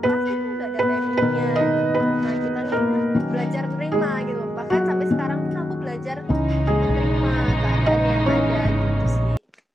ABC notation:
X:1
M:4/4
L:1/16
Q:1/4=77
K:C#dor
V:1 name="Felt piano"
[B,B]4 [B,B]2 [B,B]2 [Dd]2 [B,B]4 [A,A]2- | [A,A]2 z2 [G,G]4 [F,F]4 z4 | z2 [G,G]6 [Dd]2 c6 |]
V:2 name="Felt piano" clef=bass
z6 [B,,D,A]2 z8 | [D,F,C]2 z8 [D,F,C]2 z4 | [E,CD]2 z8 [E,CD]2 z4 |]
V:3 name="String section" clef=bass
z16 | z16 | [C,E,G,D]16 |]
V:4 name="Fretless electric bass" clef=bass
z16 | z16 | C,,3 B,,,3 A,,,6 G,,,2 A,,,2 |]